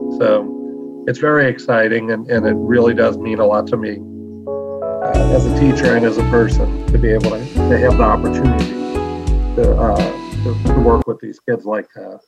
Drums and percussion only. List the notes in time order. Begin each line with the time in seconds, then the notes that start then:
5.14 kick, closed hi-hat, crash
5.50 shaker
5.83 snare, closed hi-hat
6.19 shaker
6.51 kick, closed hi-hat
6.88 kick, closed hi-hat, shaker
7.20 snare, closed hi-hat
7.56 shaker
7.90 kick, closed hi-hat
8.25 shaker
8.59 snare, closed hi-hat
8.95 shaker
9.27 kick, closed hi-hat
9.64 kick, closed hi-hat, shaker
9.96 snare, closed hi-hat
10.32 shaker
10.66 kick, closed hi-hat